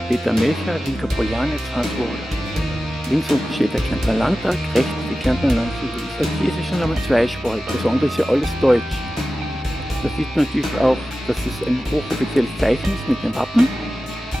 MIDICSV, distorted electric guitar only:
0, 0, Header, 1, 2, 480
1, 0, Start_track
1, 0, Tempo, 731707
1, 722, Time_signature, 4, 2, 24, 8
1, 4563, Tempo, 737101
1, 9408, End_track
2, 0, Start_track
2, 0, Title_t, "Distorted electric guitar"
2, 0, Program_c, 0, 30
2, 0, Note_on_c, 0, 53, 84
2, 0, Note_on_c, 0, 60, 81
2, 0, Note_on_c, 0, 65, 105
2, 239, Note_off_c, 0, 53, 0
2, 242, Note_off_c, 0, 60, 0
2, 242, Note_on_c, 0, 54, 88
2, 244, Note_off_c, 0, 65, 0
2, 251, Note_on_c, 0, 61, 98
2, 254, Note_on_c, 0, 66, 100
2, 548, Note_off_c, 0, 54, 0
2, 552, Note_off_c, 0, 61, 0
2, 553, Note_off_c, 0, 66, 0
2, 565, Note_on_c, 0, 48, 55
2, 568, Note_on_c, 0, 55, 72
2, 693, Note_off_c, 0, 48, 0
2, 694, Note_off_c, 0, 55, 0
2, 726, Note_on_c, 0, 48, 95
2, 732, Note_on_c, 0, 55, 104
2, 733, Note_on_c, 0, 60, 109
2, 1509, Note_off_c, 0, 48, 0
2, 1511, Note_off_c, 0, 55, 0
2, 1512, Note_off_c, 0, 60, 0
2, 1520, Note_on_c, 0, 55, 80
2, 1520, Note_on_c, 0, 62, 97
2, 1528, Note_on_c, 0, 67, 100
2, 1677, Note_off_c, 0, 55, 0
2, 1678, Note_off_c, 0, 62, 0
2, 1682, Note_off_c, 0, 67, 0
2, 1685, Note_on_c, 0, 51, 82
2, 1689, Note_on_c, 0, 58, 86
2, 1690, Note_on_c, 0, 63, 92
2, 2468, Note_off_c, 0, 51, 0
2, 2470, Note_off_c, 0, 58, 0
2, 2471, Note_off_c, 0, 63, 0
2, 2474, Note_on_c, 0, 48, 79
2, 2483, Note_on_c, 0, 60, 83
2, 2484, Note_on_c, 0, 55, 92
2, 2634, Note_off_c, 0, 48, 0
2, 2639, Note_off_c, 0, 55, 0
2, 2639, Note_off_c, 0, 60, 0
2, 2645, Note_on_c, 0, 46, 90
2, 2649, Note_on_c, 0, 53, 107
2, 2655, Note_on_c, 0, 58, 115
2, 2949, Note_off_c, 0, 46, 0
2, 2950, Note_off_c, 0, 53, 0
2, 2954, Note_off_c, 0, 58, 0
2, 2961, Note_on_c, 0, 51, 87
2, 2963, Note_on_c, 0, 58, 91
2, 2967, Note_on_c, 0, 63, 97
2, 3429, Note_off_c, 0, 51, 0
2, 3430, Note_off_c, 0, 58, 0
2, 3433, Note_off_c, 0, 63, 0
2, 3435, Note_on_c, 0, 53, 86
2, 3438, Note_on_c, 0, 60, 94
2, 3445, Note_on_c, 0, 65, 107
2, 3595, Note_off_c, 0, 53, 0
2, 3597, Note_off_c, 0, 60, 0
2, 3601, Note_off_c, 0, 65, 0
2, 3601, Note_on_c, 0, 46, 84
2, 3606, Note_on_c, 0, 53, 98
2, 3612, Note_on_c, 0, 58, 87
2, 4084, Note_off_c, 0, 46, 0
2, 4084, Note_on_c, 0, 51, 87
2, 4091, Note_off_c, 0, 53, 0
2, 4091, Note_off_c, 0, 58, 0
2, 4091, Note_on_c, 0, 58, 98
2, 4095, Note_on_c, 0, 63, 79
2, 4559, Note_off_c, 0, 51, 0
2, 4563, Note_off_c, 0, 58, 0
2, 4565, Note_off_c, 0, 63, 0
2, 4567, Note_on_c, 0, 48, 78
2, 4574, Note_on_c, 0, 55, 87
2, 4848, Note_off_c, 0, 48, 0
2, 4852, Note_off_c, 0, 55, 0
2, 4884, Note_on_c, 0, 48, 66
2, 4887, Note_on_c, 0, 55, 69
2, 5029, Note_off_c, 0, 48, 0
2, 5030, Note_off_c, 0, 55, 0
2, 5043, Note_on_c, 0, 48, 84
2, 5045, Note_on_c, 0, 57, 82
2, 5326, Note_off_c, 0, 48, 0
2, 5327, Note_off_c, 0, 57, 0
2, 5359, Note_on_c, 0, 48, 71
2, 5361, Note_on_c, 0, 57, 77
2, 5506, Note_off_c, 0, 48, 0
2, 5507, Note_off_c, 0, 57, 0
2, 5523, Note_on_c, 0, 48, 80
2, 5524, Note_on_c, 0, 55, 71
2, 5805, Note_off_c, 0, 48, 0
2, 5806, Note_off_c, 0, 55, 0
2, 5841, Note_on_c, 0, 48, 60
2, 5844, Note_on_c, 0, 55, 66
2, 5987, Note_off_c, 0, 48, 0
2, 5988, Note_off_c, 0, 55, 0
2, 5999, Note_on_c, 0, 48, 67
2, 6005, Note_on_c, 0, 57, 81
2, 6284, Note_off_c, 0, 48, 0
2, 6287, Note_off_c, 0, 57, 0
2, 6315, Note_on_c, 0, 48, 66
2, 6317, Note_on_c, 0, 57, 63
2, 6464, Note_off_c, 0, 48, 0
2, 6465, Note_off_c, 0, 57, 0
2, 6473, Note_on_c, 0, 48, 76
2, 6480, Note_on_c, 0, 55, 89
2, 6760, Note_off_c, 0, 48, 0
2, 6764, Note_off_c, 0, 55, 0
2, 6789, Note_on_c, 0, 48, 70
2, 6794, Note_on_c, 0, 55, 72
2, 6941, Note_off_c, 0, 48, 0
2, 6943, Note_off_c, 0, 55, 0
2, 6956, Note_on_c, 0, 48, 74
2, 6959, Note_on_c, 0, 57, 79
2, 7242, Note_off_c, 0, 48, 0
2, 7244, Note_off_c, 0, 57, 0
2, 7266, Note_on_c, 0, 48, 65
2, 7268, Note_on_c, 0, 57, 76
2, 7420, Note_off_c, 0, 48, 0
2, 7420, Note_off_c, 0, 57, 0
2, 7430, Note_on_c, 0, 48, 71
2, 7433, Note_on_c, 0, 55, 78
2, 7720, Note_off_c, 0, 48, 0
2, 7721, Note_off_c, 0, 55, 0
2, 7753, Note_on_c, 0, 48, 66
2, 7756, Note_on_c, 0, 55, 67
2, 7904, Note_off_c, 0, 48, 0
2, 7905, Note_off_c, 0, 55, 0
2, 7915, Note_on_c, 0, 48, 77
2, 7921, Note_on_c, 0, 57, 86
2, 8203, Note_off_c, 0, 48, 0
2, 8206, Note_off_c, 0, 57, 0
2, 8229, Note_on_c, 0, 48, 72
2, 8233, Note_on_c, 0, 57, 75
2, 8382, Note_off_c, 0, 48, 0
2, 8384, Note_off_c, 0, 57, 0
2, 8397, Note_on_c, 0, 48, 90
2, 8398, Note_on_c, 0, 55, 86
2, 8684, Note_off_c, 0, 48, 0
2, 8685, Note_off_c, 0, 55, 0
2, 8718, Note_on_c, 0, 48, 74
2, 8721, Note_on_c, 0, 55, 90
2, 8867, Note_off_c, 0, 48, 0
2, 8868, Note_off_c, 0, 55, 0
2, 8886, Note_on_c, 0, 48, 79
2, 8889, Note_on_c, 0, 57, 84
2, 9169, Note_off_c, 0, 48, 0
2, 9171, Note_off_c, 0, 57, 0
2, 9204, Note_on_c, 0, 57, 74
2, 9205, Note_on_c, 0, 48, 67
2, 9350, Note_off_c, 0, 57, 0
2, 9351, Note_off_c, 0, 48, 0
2, 9358, Note_on_c, 0, 48, 60
2, 9360, Note_on_c, 0, 55, 89
2, 9408, Note_off_c, 0, 48, 0
2, 9408, Note_off_c, 0, 55, 0
2, 9408, End_track
0, 0, End_of_file